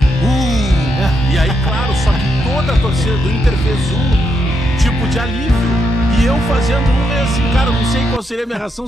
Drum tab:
T2 |------------o---|------------o---|------------o---|
FT |o--o-oo-o--o----|o--o-oo-o--o----|o--o-oo-o--o----|
BD |o---o---o---o---|o---o---o---o---|o---o---o---o---|